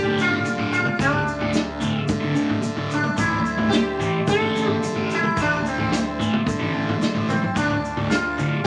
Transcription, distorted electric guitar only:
0.04 D2 A2 D3
0.18 D2 A2 D3
0.45 muted distorted electric guitar stroke
0.58 D2 A2 D3
0.85 muted distorted electric guitar stroke
0.99 D2 A2 D3
1.40 D2 A2 D3
1.53 muted distorted electric guitar stroke
1.80 D2 A2 D3
2.20 D2 A2 D3
2.34 D2 A2 D3
2.61 muted distorted electric guitar stroke
2.76 D2 A2 D3
3.04 muted distorted electric guitar stroke
3.17 A2 E3 A3
3.57 A2 E3 A3
3.71 muted distorted electric guitar stroke
3.99 A2 E3 A3
4.40 A2 E3 A3
4.54 A2 E3 A3
4.83 muted distorted electric guitar stroke
4.96 A2 E3 A3
5.24 muted distorted electric guitar stroke
5.38 A2 E3 A3
5.79 A2 E3 A3
5.93 muted distorted electric guitar stroke
6.19 A2 E3 A3
6.59 A2 E3 A3
6.74 A2 E3 A3
7.01 muted distorted electric guitar stroke
7.14 A2 E3 A3
7.41 muted distorted electric guitar stroke
7.54 D2 A2 D3
7.97 D2 A2 D3
8.10 muted distorted electric guitar stroke
8.39 D2 A2 D3

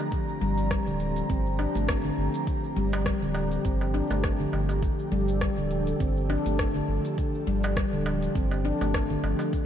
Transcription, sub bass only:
0.42 G1
0.87 D1
1.30 G1
1.75 G1
2.18 G1
2.77 G1
3.22 D1
3.65 G1
4.10 G1
4.53 G1
5.12 G1
5.58 D1
6.00 G1
6.46 G1
6.88 G1
7.47 G1
7.93 D1
8.35 G1
8.81 G1
9.23 G1

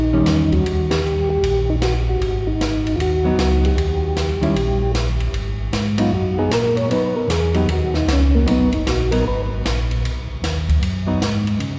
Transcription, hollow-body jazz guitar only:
0.13 D#3 G3 C#4
3.24 F#3 B3 D#4
4.41 D#3 G3 C#4 E4
5.98 F#3 B3 D#4
6.38 F#3 B3 D#4
6.91 F#3 B3 D#4
7.54 F#3 B3 D#4
8.46 F#3 B3 D#4
9.12 F#3 B3 D#4
11.07 F#3 B3 D#4

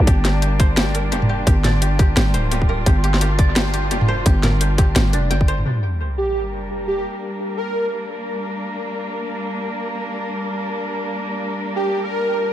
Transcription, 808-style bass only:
0.07 G1
1.12 F1
1.47 G1
2.17 G1
2.34 D1
2.86 G1
3.91 F1
4.26 G1
4.96 G1
5.13 F1
5.31 G1

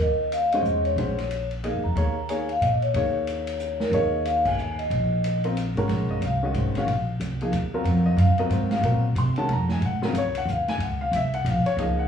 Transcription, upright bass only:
0.00 D#2
0.63 E2
0.96 A#1
1.74 D#2
1.85 E2
1.96 D#2
2.61 A#2
2.94 D#2
3.91 D#2
4.90 A#1
5.75 G#1
5.88 A#1
6.09 muted upright bass stroke
6.21 C2
6.54 G#1
6.87 A#1
7.20 C2
7.52 D#2
7.84 F2
8.17 F#2
8.36 muted upright bass stroke
8.50 G#2
8.83 A#2
9.15 C3
9.49 F2
9.81 G#2
10.02 muted upright bass stroke
10.13 C#2
10.45 D#2
10.78 C#2
11.12 C2
11.45 A#1
11.65 muted upright bass stroke
11.77 C#2

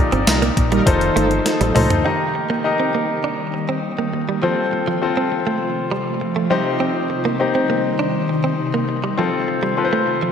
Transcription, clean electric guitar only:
0.12 C4
0.42 A#3
0.57 muted clean electric guitar stroke
0.72 G3
1.16 A3
1.46 muted clean electric guitar stroke
1.61 G3
1.76 A3
2.06 D#4
2.35 muted clean electric guitar stroke
2.50 A#3
2.65 muted clean electric guitar stroke
2.80 C4
2.95 A#3
3.24 D4
3.54 muted clean electric guitar stroke
3.69 C4
3.99 A#3
4.13 muted clean electric guitar stroke
4.29 G3
4.43 F3
4.73 muted clean electric guitar stroke
4.88 F3
5.17 C4
5.32 muted clean electric guitar stroke
5.47 A3
5.91 G3
6.21 muted clean electric guitar stroke
6.36 A3
6.51 G3
6.80 C4
7.10 muted clean electric guitar stroke
7.25 A#3
7.40 muted clean electric guitar stroke
7.55 C4
7.70 A#3
7.99 D4
8.29 muted clean electric guitar stroke
8.44 C4
8.74 A#3
8.89 muted clean electric guitar stroke
9.04 G3
9.19 F3
9.48 muted clean electric guitar stroke
9.63 G3
9.93 A3
10.08 muted clean electric guitar stroke
10.23 F3

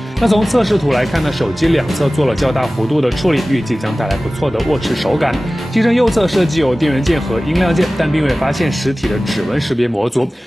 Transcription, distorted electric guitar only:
Already playing: C3 G3
0.17 C3 G3
0.42 C3 A3
0.91 C3 A3
1.16 F2 C3
1.64 F2 C3
1.89 F2 D3
2.38 F2 D3
2.63 F2 C3
3.11 F2 C3
3.36 F2 D3
3.86 F2 D3
4.11 F2 C3
4.60 F2 C3
4.85 F2 D3
5.33 F2 D3
5.58 F2 C3
6.08 F2 C3
6.33 F2 D3
6.82 F2 D3
7.07 C3 G3
7.56 C3 G3
7.81 C3 A3
8.29 C3 A3
8.55 C3 G3
9.03 C3 G3
9.28 C3 A3

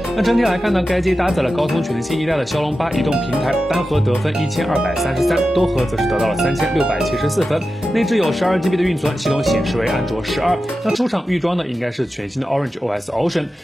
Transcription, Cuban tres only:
0.04 C5
0.24 A#4
0.46 G#4
3.12 F5
3.33 D#5
3.53 C#5
3.74 C5
4.35 F5
4.75 D#5
4.96 F5
5.17 D#5
5.37 C#5
5.98 G5
6.39 F5
6.59 G5
6.80 F5
7.00 D#5
9.25 D#5
9.46 C#5
9.87 D#4
10.28 G#4
10.69 C#5
10.90 G#4

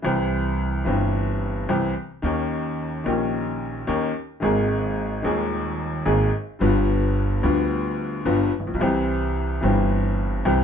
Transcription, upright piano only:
0.02 C2 C3 E3 G3 C4
0.06 G4
0.85 G1 G2 E3 G3 C4 G4
1.69 C2 C3 E3 G3 C4 G4
2.22 D#2 D#3 A#3 C#4 G4
3.04 A#1 A#2 D#3 A#3 C#4 G4
3.87 D#2 D#3 A#3 C#4 G4
4.40 G#1 G#2 D#3 G#3 A#3 G#4
5.22 D#1 D#2 D#3 G#3 A#3 G#4
6.05 G#1 G#2 D#3 G#3 A#3 G#4
6.59 G1 G2 D3 G3 B3 F4
7.41 D2 D3 G3 B3 F4
8.25 G1 G2 D3 G3 B3 F4
8.60 A1
8.67 A#1
8.75 B1
8.79 C2 C3 E3 G3 C4 G4
9.61 G1 G2 E3 G3 C4 G4
10.45 C2 C3 E3 G3 C4 G4

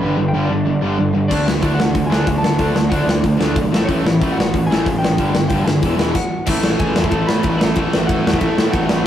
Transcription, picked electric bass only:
0.02 G1
0.18 G1
0.33 G1
0.49 G1
0.66 G1
0.83 G1
1.00 G1
1.15 G1
1.31 D2
1.48 D2
1.62 D2
1.81 D2
1.95 D2
2.13 D2
2.27 D2
2.46 D2
2.59 D2
2.75 D2
2.92 D2
3.05 D2
3.25 D2
3.39 D2
3.57 B1
3.71 A1
3.89 A1
4.04 A1
4.22 A1
4.39 A1
4.54 A1
4.70 A1
4.86 A1
5.03 A1
5.19 G1
5.35 G1
5.51 G1
5.66 G1
5.84 E1
5.98 E1
6.48 A1
6.64 A1
6.80 A1
6.98 E2
7.13 A1
7.29 A2
7.45 A1
7.63 A1
7.76 A1
7.95 A1
8.11 A1
8.26 E2
8.41 A1
8.58 A2
8.74 A1
8.91 A1

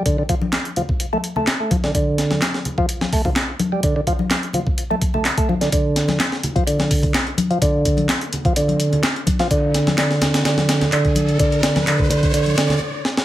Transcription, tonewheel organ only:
0.06 D3
0.18 D3
0.29 F3
0.77 F3
1.13 A3
1.37 A3
1.60 A3
1.71 F3
1.84 D3
1.95 D3
2.78 F3
3.13 A3
3.25 F3
3.72 G3
3.84 D3
3.96 D3
4.07 F3
4.54 F3
4.91 A3
5.14 A3
5.38 A3
5.49 F3
5.61 D3
5.72 D3
6.56 F3
6.67 D3
7.51 F3
7.62 D3
8.46 F3
8.56 D3
9.40 F3
9.51 D3
9.98 D3
10.45 D3
10.93 D3
11.40 D3
11.63 D3
11.87 D3
12.10 D3
12.34 D3
12.57 D3

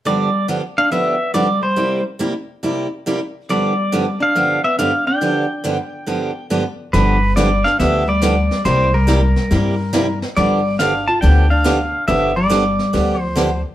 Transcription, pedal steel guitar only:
0.07 D5
0.78 F5
0.92 E5
1.34 D5
1.63 C5
3.50 D5
4.23 F5
4.64 E5
4.79 F5
5.07 G5
6.93 B4
7.36 D5
7.64 F5
7.80 E5
8.09 D5
8.65 C5
8.94 A#4
10.37 D5
10.79 F5
11.08 A5
11.21 G5
11.50 F5
12.08 E5
12.36 D5
13.21 C5

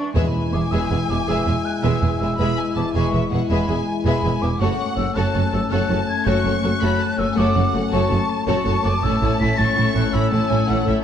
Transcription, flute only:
Already playing: C#6
0.16 B5
0.53 D6
0.71 E6
1.10 D6
1.29 E6
1.65 F#6
1.83 E6
2.19 E6
2.76 D6
2.95 C#6
3.50 B5
3.87 G#5
4.05 B5
4.42 D6
4.60 C#6
4.97 E6
5.15 F#6
5.53 E6
5.71 F#6
6.08 G#6
6.27 F#6
6.64 F#6
7.19 E6
7.38 D6
7.93 C#6
8.29 A5
8.47 C#6
8.84 D6
9.03 E6
9.40 B6
9.58 A6
9.95 F#6
10.13 E6

